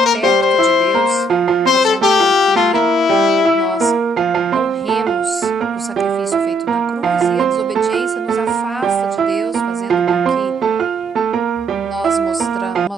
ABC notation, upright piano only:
X:1
M:4/4
L:1/8
Q:1/4=167
K:F
V:1 name="Upright piano"
[B,Bb] [G,Gg]2 [Eee']2 [B,Bb]2 [F,Ff] | [F,Ff] [Ccc']2 [A,Aa] [Fff']2 [A,Aa] [B,Bb]- | [B,Bb] [G,Gg]2 [Eee']2 [B,Bb]2 [F,Ff] | [F,Ff] [Ccc']2 [A,Aa] [Fff']2 [A,Aa] [B,Bb]- |
[B,Bb] [G,Gg]2 [Eee']2 [B,Bb]2 [F,Ff] | [F,Ff] [Ccc']2 [A,Aa] [Fff']2 [A,Aa] [B,Bb]- | [B,Bb] [G,Gg]2 [Eee']2 [B,Bb]2 [F,Ff] | [F,Ff] [Ccc']2 [A,Aa] [Fff']2 [A,Aa] [B,Bb]- |
[B,Bb] [G,Gg]2 [Eee']2 [B,Bb]2 [F,Ff] |]